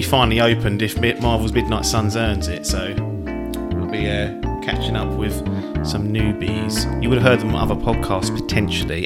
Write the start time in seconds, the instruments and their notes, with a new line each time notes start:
Already playing: fretless electric bass F2
0.07 tine electric piano A#3 C4 D#4 A4
0.23 fretless electric bass C2
0.37 tine electric piano A#3 C4 D#4 A#4
0.51 fretless electric bass A#2
0.95 fretless electric bass F2, tine electric piano A#3 C4 D#4 A4 F5
1.10 muted fretless electric bass stroke
1.24 fretless electric bass C#2, tine electric piano A#3 C4 D#4 F4
1.52 fretless electric bass C2, tine electric piano A3 D4 D#4 G4
1.57 tine electric piano A5
1.82 tine electric piano A3 D4 D#4 G4 G5
1.97 fretless electric bass G2
2.11 tine electric piano A3 D4 D#4 A4
2.26 fretless electric bass D#2
2.41 tine electric piano D#5
2.69 fretless electric bass C2, tine electric piano A3 D4 D#4 F4 D#5
2.83 muted fretless electric bass stroke
2.97 fretless electric bass A2, tine electric piano A3 D4 D#4 G4
3.27 fretless electric bass A#1, tine electric piano A3 C4 D4 F4
3.55 tine electric piano A3 C4 D4 F4
3.71 fretless electric bass F2
3.84 tine electric piano A3 C4 D4 F4
3.89 tine electric piano F5
4.00 fretless electric bass D2
4.43 fretless electric bass A#1, tine electric piano A3 C4 D4 G4 A5
4.58 muted fretless electric bass stroke
4.72 fretless electric bass A#1, tine electric piano A3 C4 D4 G4 G5
5.01 fretless electric bass C2, tine electric piano A3 D4 D#4 G4
5.30 tine electric piano A3 D4 D#4 A4 D#5
5.46 fretless electric bass G2
5.59 tine electric piano A3 D4 D#4 F4
5.63 tine electric piano D#5
5.75 fretless electric bass D#2
6.18 fretless electric bass C2, tine electric piano A3 D4 D#4 F4
6.34 muted fretless electric bass stroke
6.48 fretless electric bass A2, tine electric piano A3 D4 D#4 A4
6.76 fretless electric bass C2, tine electric piano A#3 D4 D#4 F4
7.05 tine electric piano A#3 D4 D#4 G4
7.20 fretless electric bass G2
7.35 tine electric piano A#3 D4 D#4 F4
7.50 fretless electric bass D#2
7.92 fretless electric bass C2, tine electric piano A#3 D4 D#4 F4
8.09 muted fretless electric bass stroke
8.21 fretless electric bass A2, tine electric piano A#3 D4 D#4 F4
8.51 fretless electric bass F2, tine electric piano G#3 C4 D#4 G4
8.80 fretless electric bass C2, tine electric piano G#3 C4 D#4 F4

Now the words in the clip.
finally opened if Marvel's Midnight Suns earns it. So we'll be uh, catching up with some newbies. You would have heard them on other podcasts potentially.